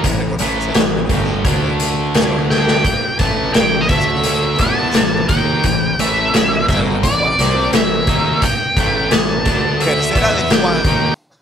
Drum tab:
HH |x-x-x-x-x-x-x---|x-x-x-x-x-x-x-x-|x-x-x-x-x-x-x-x-|x-x-x-x-x-x-x-x-|
SD |----o-------o-oo|----o-----o-o---|----o-----o-o---|----o-------o---|
BD |o-----o-o-------|o-o---o---o---o-|o-----o-o-----o-|o-o---o---o---o-|